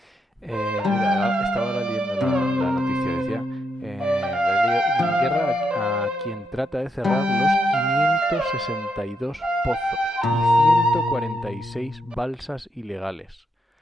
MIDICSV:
0, 0, Header, 1, 4, 480
1, 0, Start_track
1, 0, Tempo, 689655
1, 599, Time_signature, 4, 2, 24, 8
1, 4445, Tempo, 676437
1, 8530, End_track
2, 0, Start_track
2, 0, Title_t, "Dizi"
2, 0, Program_c, 0, 73
2, 2781, Note_on_c, 0, 77, 65
2, 2808, Note_on_c, 0, 74, 70
2, 2815, Note_off_c, 0, 77, 0
2, 2956, Note_off_c, 0, 74, 0
2, 2970, Note_on_c, 0, 79, 54
2, 3021, Note_on_c, 0, 77, 80
2, 3031, Note_off_c, 0, 79, 0
2, 3447, Note_off_c, 0, 77, 0
2, 3456, Note_on_c, 0, 79, 52
2, 3510, Note_on_c, 0, 77, 73
2, 3520, Note_off_c, 0, 79, 0
2, 3980, Note_off_c, 0, 77, 0
2, 3986, Note_on_c, 0, 72, 53
2, 4312, Note_off_c, 0, 72, 0
2, 4940, Note_on_c, 0, 82, 75
2, 4974, Note_on_c, 0, 79, 82
2, 4981, Note_off_c, 0, 82, 0
2, 5401, Note_off_c, 0, 79, 0
2, 5401, Note_on_c, 0, 79, 67
2, 5434, Note_on_c, 0, 77, 73
2, 5441, Note_off_c, 0, 79, 0
2, 5747, Note_on_c, 0, 74, 64
2, 5757, Note_off_c, 0, 77, 0
2, 5864, Note_off_c, 0, 74, 0
2, 5864, Note_on_c, 0, 74, 55
2, 5888, Note_on_c, 0, 72, 60
2, 5895, Note_off_c, 0, 74, 0
2, 6232, Note_off_c, 0, 72, 0
2, 6600, Note_on_c, 0, 79, 64
2, 6633, Note_on_c, 0, 77, 70
2, 6641, Note_off_c, 0, 79, 0
2, 6822, Note_off_c, 0, 77, 0
2, 6826, Note_on_c, 0, 79, 71
2, 7122, Note_off_c, 0, 79, 0
2, 7130, Note_on_c, 0, 84, 57
2, 7174, Note_on_c, 0, 82, 75
2, 7185, Note_off_c, 0, 84, 0
2, 8032, Note_off_c, 0, 82, 0
2, 8530, End_track
3, 0, Start_track
3, 0, Title_t, "Erhu"
3, 0, Program_c, 1, 110
3, 362, Note_on_c, 1, 72, 73
3, 558, Note_on_c, 1, 82, 60
3, 568, Note_off_c, 1, 72, 0
3, 610, Note_on_c, 1, 79, 87
3, 620, Note_off_c, 1, 82, 0
3, 851, Note_on_c, 1, 77, 79
3, 862, Note_off_c, 1, 79, 0
3, 1093, Note_on_c, 1, 74, 85
3, 1104, Note_off_c, 1, 77, 0
3, 1566, Note_off_c, 1, 74, 0
3, 1578, Note_on_c, 1, 72, 68
3, 1814, Note_on_c, 1, 70, 58
3, 1824, Note_off_c, 1, 72, 0
3, 1931, Note_on_c, 1, 72, 66
3, 1941, Note_off_c, 1, 70, 0
3, 2297, Note_off_c, 1, 72, 0
3, 2790, Note_on_c, 1, 74, 74
3, 2944, Note_on_c, 1, 79, 60
3, 2955, Note_off_c, 1, 74, 0
3, 3014, Note_on_c, 1, 77, 90
3, 3025, Note_off_c, 1, 79, 0
3, 3257, Note_on_c, 1, 79, 94
3, 3268, Note_off_c, 1, 77, 0
3, 3445, Note_off_c, 1, 79, 0
3, 3445, Note_on_c, 1, 79, 59
3, 3495, Note_on_c, 1, 77, 81
3, 3506, Note_off_c, 1, 79, 0
3, 3693, Note_off_c, 1, 77, 0
3, 3693, Note_on_c, 1, 77, 58
3, 3727, Note_on_c, 1, 74, 70
3, 3738, Note_off_c, 1, 77, 0
3, 3971, Note_on_c, 1, 72, 71
3, 3982, Note_off_c, 1, 74, 0
3, 4329, Note_off_c, 1, 72, 0
3, 4924, Note_on_c, 1, 79, 100
3, 5407, Note_on_c, 1, 77, 90
3, 5417, Note_off_c, 1, 79, 0
3, 5882, Note_on_c, 1, 72, 73
3, 5893, Note_off_c, 1, 77, 0
3, 6240, Note_off_c, 1, 72, 0
3, 6586, Note_on_c, 1, 77, 74
3, 6820, Note_on_c, 1, 79, 84
3, 6830, Note_off_c, 1, 77, 0
3, 7159, Note_on_c, 1, 82, 90
3, 7170, Note_off_c, 1, 79, 0
3, 8024, Note_off_c, 1, 82, 0
3, 8530, End_track
4, 0, Start_track
4, 0, Title_t, "Guzheng"
4, 0, Program_c, 2, 107
4, 588, Note_on_c, 2, 55, 49
4, 1535, Note_on_c, 2, 48, 47
4, 2042, Note_off_c, 2, 55, 0
4, 3003, Note_off_c, 2, 48, 0
4, 3473, Note_on_c, 2, 53, 53
4, 4911, Note_on_c, 2, 55, 58
4, 4920, Note_off_c, 2, 53, 0
4, 6352, Note_off_c, 2, 55, 0
4, 7175, Note_on_c, 2, 46, 56
4, 8530, Note_off_c, 2, 46, 0
4, 8530, End_track
0, 0, End_of_file